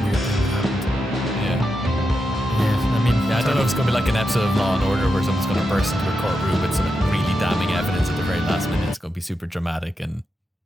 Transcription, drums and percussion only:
0.14 kick, crash
0.38 kick
0.63 snare, crash
0.87 kick
1.13 snare
1.25 snare
1.48 high tom
1.60 mid tom
1.85 floor tom
1.98 floor tom
2.10 kick, open hi-hat
2.34 open hi-hat
2.59 snare, open hi-hat
2.84 kick, open hi-hat
2.97 snare
3.08 kick, open hi-hat
3.33 open hi-hat
3.57 snare, open hi-hat
3.81 open hi-hat
4.06 kick, open hi-hat
4.30 open hi-hat
4.55 snare, open hi-hat
4.80 kick, open hi-hat
5.04 kick, open hi-hat
5.30 open hi-hat
5.54 snare, open hi-hat
5.78 kick, crash
6.28 open hi-hat
6.52 snare, open hi-hat
6.76 kick, open hi-hat
7.01 kick, open hi-hat
7.26 open hi-hat
7.50 snare, open hi-hat
7.75 open hi-hat
7.99 kick, open hi-hat
8.24 open hi-hat
8.49 snare, open hi-hat
8.73 kick, open hi-hat

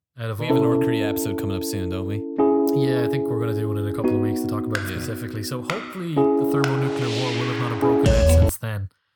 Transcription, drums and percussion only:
4.75 finger snap
5.70 finger snap
6.64 finger snap
8.06 kick, closed hi-hat, crash
8.29 closed hi-hat
8.42 kick

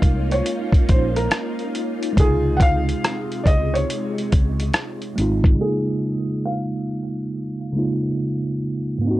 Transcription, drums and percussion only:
0.02 kick, closed hi-hat
0.31 closed hi-hat
0.46 closed hi-hat
0.72 kick, closed hi-hat
0.89 kick, closed hi-hat
1.16 closed hi-hat
1.31 cross-stick, closed hi-hat
1.59 closed hi-hat
1.75 closed hi-hat
2.03 closed hi-hat
2.17 kick, closed hi-hat
2.60 kick, closed hi-hat
2.89 closed hi-hat
3.04 cross-stick, closed hi-hat
3.32 closed hi-hat
3.46 kick, closed hi-hat
3.75 closed hi-hat
3.90 closed hi-hat
4.18 closed hi-hat
4.32 kick, closed hi-hat
4.60 closed hi-hat
4.74 cross-stick, closed hi-hat
5.02 closed hi-hat
5.18 closed hi-hat
5.44 kick, closed hi-hat

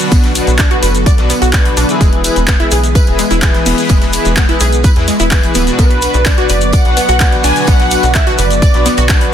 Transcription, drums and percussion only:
0.00 closed hi-hat, maracas
0.11 kick, closed hi-hat, tambourine, maracas
0.24 snare, closed hi-hat
0.35 open hi-hat, tambourine, maracas
0.47 closed hi-hat, maracas
0.59 kick, snare, clap, closed hi-hat, tambourine, maracas
0.71 closed hi-hat
0.83 open hi-hat, tambourine, maracas
0.95 closed hi-hat, maracas
1.06 kick, closed hi-hat, tambourine, maracas
1.18 snare, closed hi-hat
1.30 snare, open hi-hat, tambourine, maracas
1.42 closed hi-hat, maracas
1.53 kick, snare, clap, closed hi-hat, tambourine, maracas
1.65 closed hi-hat
1.77 open hi-hat, tambourine, maracas
1.89 closed hi-hat, maracas
2.01 kick, closed hi-hat, tambourine, maracas
2.13 closed hi-hat
2.24 open hi-hat, tambourine, maracas
2.36 closed hi-hat, maracas
2.48 kick, snare, clap, closed hi-hat, tambourine, maracas
2.60 closed hi-hat
2.71 open hi-hat, tambourine, maracas
2.84 closed hi-hat, maracas
2.95 kick, closed hi-hat, tambourine, maracas
3.07 closed hi-hat
3.19 snare, open hi-hat, tambourine, maracas
3.30 closed hi-hat, maracas
3.42 kick, snare, clap, closed hi-hat, tambourine, maracas
3.54 snare, closed hi-hat
3.66 open hi-hat, maracas
3.78 closed hi-hat, maracas
3.89 kick, closed hi-hat, tambourine, maracas
4.02 snare, closed hi-hat
4.13 open hi-hat, tambourine, maracas
4.25 closed hi-hat, maracas
4.37 kick, snare, clap, closed hi-hat, tambourine, maracas
4.49 closed hi-hat
4.60 open hi-hat, tambourine, maracas
4.73 closed hi-hat, maracas
4.84 kick, closed hi-hat, tambourine, maracas
4.96 snare, closed hi-hat
5.08 snare, open hi-hat, tambourine, maracas
5.19 closed hi-hat, maracas
5.31 kick, snare, clap, closed hi-hat, tambourine, maracas
5.43 closed hi-hat
5.55 open hi-hat, tambourine, maracas
5.67 closed hi-hat, maracas
5.79 kick, closed hi-hat, tambourine, maracas
5.91 closed hi-hat
6.02 open hi-hat, tambourine, maracas
6.14 closed hi-hat, maracas
6.25 kick, snare, clap, closed hi-hat, tambourine, maracas
6.38 closed hi-hat
6.49 open hi-hat, tambourine, maracas
6.61 closed hi-hat, maracas
6.73 kick, closed hi-hat, tambourine, maracas
6.85 closed hi-hat
6.97 snare, open hi-hat, tambourine, maracas
7.08 closed hi-hat, maracas
7.20 kick, snare, clap, closed hi-hat, tambourine, maracas
7.32 snare, closed hi-hat
7.44 open hi-hat, maracas
7.56 closed hi-hat, maracas
7.67 kick, closed hi-hat, tambourine, maracas
7.79 snare, closed hi-hat
7.91 open hi-hat, tambourine, maracas
8.03 closed hi-hat, maracas
8.14 kick, snare, clap, closed hi-hat, tambourine, maracas
8.27 closed hi-hat
8.38 open hi-hat, tambourine, maracas
8.51 closed hi-hat, maracas
8.62 kick, closed hi-hat, tambourine, maracas
8.74 snare, closed hi-hat
8.85 snare, open hi-hat, tambourine, maracas
8.97 closed hi-hat, maracas
9.09 kick, snare, clap, closed hi-hat, tambourine, maracas
9.21 closed hi-hat

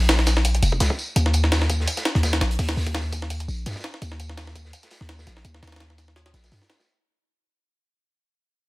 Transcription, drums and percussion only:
0.09 snare, closed hi-hat, tambourine
0.19 snare
0.26 snare, closed hi-hat, tambourine
0.37 snare
0.45 closed hi-hat, tambourine
0.55 closed hi-hat
0.62 closed hi-hat, tambourine
0.72 kick
0.80 snare, closed hi-hat, tambourine
0.90 kick
0.99 tambourine
1.16 kick, closed hi-hat, tambourine
1.26 snare
1.33 closed hi-hat, tambourine
1.44 snare
1.52 snare, closed hi-hat, tambourine
1.62 snare
1.70 kick, closed hi-hat, tambourine
1.80 snare
1.87 closed hi-hat, tambourine
1.97 snare, closed hi-hat
2.05 snare, closed hi-hat, tambourine
2.15 snare, closed hi-hat
2.23 kick, snare, closed hi-hat, tambourine
2.33 snare, closed hi-hat
2.41 snare, closed hi-hat, tambourine
2.51 closed hi-hat
2.59 kick, closed hi-hat, open hi-hat
2.69 snare, closed hi-hat
2.77 snare, tambourine
2.87 kick, closed hi-hat
2.95 snare, closed hi-hat, tambourine
3.13 kick, closed hi-hat, tambourine
3.22 snare
3.30 closed hi-hat, tambourine
3.40 closed hi-hat
3.48 tambourine
3.66 snare, closed hi-hat, tambourine
3.71 snare, tambourine
3.76 kick, snare, tambourine
3.79 snare, tambourine
3.84 snare, closed hi-hat
3.94 snare
4.02 kick, closed hi-hat, tambourine
4.12 snare
4.20 closed hi-hat, tambourine
4.29 snare
4.37 snare, closed hi-hat, tambourine
4.47 snare
4.55 kick, closed hi-hat, tambourine
4.65 snare
4.73 closed hi-hat, tambourine
4.83 snare, closed hi-hat
4.91 snare, open hi-hat, tambourine
5.01 snare
5.09 snare, closed hi-hat, tambourine
5.19 snare, tambourine
5.27 kick, snare, closed hi-hat, tambourine
5.37 snare
5.45 kick, closed hi-hat, tambourine
5.54 snare
5.63 snare, closed hi-hat, tambourine
5.67 snare, closed hi-hat
5.72 snare, closed hi-hat
5.76 snare, closed hi-hat, tambourine
5.80 snare, closed hi-hat
5.90 snare
5.98 snare, closed hi-hat, tambourine
6.08 snare
6.16 snare, closed hi-hat, tambourine
6.26 snare, closed hi-hat
6.34 snare, closed hi-hat, tambourine
6.44 snare, closed hi-hat, tambourine
6.52 snare, open hi-hat, tambourine
6.62 snare, tambourine
6.69 snare, closed hi-hat, tambourine
6.80 snare, tambourine

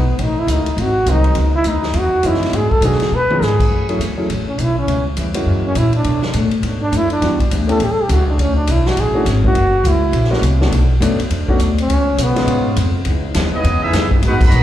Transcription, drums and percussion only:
0.19 ride
0.48 hi-hat pedal, ride
0.66 ride
0.78 ride
1.06 hi-hat pedal, ride
1.24 ride
1.35 ride
1.64 hi-hat pedal, ride
1.83 snare
1.93 ride
2.23 hi-hat pedal, ride
2.34 snare
2.43 snare, ride
2.53 ride
2.71 kick
2.82 hi-hat pedal, ride
2.92 snare
3.00 snare, ride
3.30 mid tom
3.42 snare, hi-hat pedal
3.60 kick, crash
3.89 ride
4.01 hi-hat pedal, ride
4.30 ride
4.58 hi-hat pedal, ride
4.88 ride
5.17 hi-hat pedal, ride
5.34 ride
5.75 hi-hat pedal, ride
5.93 ride
6.04 ride
6.22 snare
6.33 hi-hat pedal, ride
6.51 ride
6.63 ride
6.93 hi-hat pedal, ride
7.10 ride
7.22 snare, ride
7.40 kick, ride
7.51 hi-hat pedal, ride
7.69 ride
7.80 ride
8.09 hi-hat pedal, ride
8.39 ride
8.67 hi-hat pedal, ride
8.86 snare
8.97 ride
9.26 snare, hi-hat pedal, ride
9.44 kick
9.55 ride
9.85 hi-hat pedal, ride
10.13 ride
10.24 snare
10.33 snare
10.43 hi-hat pedal, ride
10.62 snare
10.72 ride
11.02 hi-hat pedal, ride
11.20 ride
11.30 ride
11.48 kick
11.59 hi-hat pedal, ride
11.78 ride
11.90 ride
12.18 hi-hat pedal, ride
12.36 snare, ride
12.48 ride
12.76 hi-hat pedal, ride
13.05 ride
13.34 snare, hi-hat pedal, ride
13.64 ride
13.93 snare, hi-hat pedal, ride
14.11 kick
14.22 ride
14.41 kick, crash
14.51 hi-hat pedal

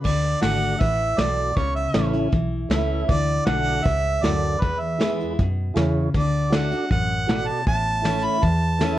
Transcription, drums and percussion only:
0.05 kick, crash
0.42 snare, closed hi-hat
0.62 closed hi-hat
0.80 kick, closed hi-hat
1.18 snare, closed hi-hat
1.56 kick, closed hi-hat
1.94 snare, closed hi-hat
2.14 closed hi-hat
2.32 kick, closed hi-hat
2.71 snare, closed hi-hat
3.09 kick, closed hi-hat
3.47 snare, closed hi-hat
3.66 closed hi-hat
3.85 kick, closed hi-hat
4.24 snare, closed hi-hat
4.62 kick, closed hi-hat
5.00 snare, closed hi-hat
5.20 closed hi-hat
5.39 kick, closed hi-hat
5.77 snare, closed hi-hat
6.14 kick, closed hi-hat
6.53 snare, closed hi-hat
6.72 closed hi-hat
6.91 kick, closed hi-hat
7.29 snare, closed hi-hat
7.67 kick, closed hi-hat
8.05 snare, closed hi-hat
8.24 closed hi-hat
8.42 kick, closed hi-hat
8.81 snare, closed hi-hat

